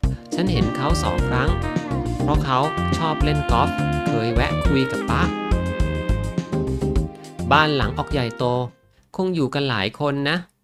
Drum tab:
HH |x-xx-xxxxxxx-xox|x-xx--xxx-xx--ox|xxxx--xxxxxx-xox|x-xx-xxxx-xx--ox|
SD |----o-------o---|----o-------o---|----o-------o---|----o-------o---|
BD |o-----o-o-o-----|o-----o-o-----o-|o-----o-o-o-----|o-----o-o-----o-|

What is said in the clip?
ฉันเห็นเขาสองครั้งเพราะเขาชอบเล่นกอล์ฟเคยแวะคุยกับป๊าบ้านหลังออกใหญ่โตคงอยู่กันหลายคนนะ